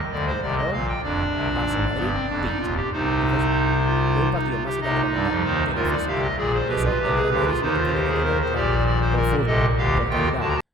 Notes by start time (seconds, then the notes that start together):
0.12 D2 D3 D5
0.27 C5
0.41 C2 C3 D5
0.57 D#5
0.73 A#1 A#2 F5
0.87 G5
1.03 F1 F2 D4 D5
1.34 C2 C3
1.49 A#1 A#2
1.66 G#1 G#2
1.96 G1 G2 B3
2.13 C4
2.28 F1 F2 D4
2.44 D#4
2.60 D#1 D#2 F4
2.76 G4
2.92 C2 C3 D#4 C5
3.86 F4
4.33 D#4
4.49 F4
4.65 G4
4.81 C2 C3 D#4 D#5
5.13 G2 G3 D5
5.28 F2 F3
5.44 D#2 D#3 C5
5.75 D2 D3 F4 A#4
5.91 D5
6.07 C2 C3 G4 F5
6.22 D#5
6.38 A#1 A#2 G#4 D5
6.54 C5
6.68 B1 B2 G4 B4
6.84 F4
6.99 C2 C3 G4
7.15 G#4
7.30 D2 D3 G4
7.46 F4
7.61 D#2 D#3 D#4 C5
7.78 F4
7.93 G4
8.08 G#4
8.24 A#4
8.40 C5
8.54 A#1 A#2 G4 D5
8.86 D5
9.01 C5
9.16 A#4
9.46 C2 C3 A4 D#5
9.77 D2 D3 G4 F5
10.09 D#2 D#3 F4 G5
10.40 D2 D3 F#4 A5
10.48 A#5
10.56 C2 C3 A5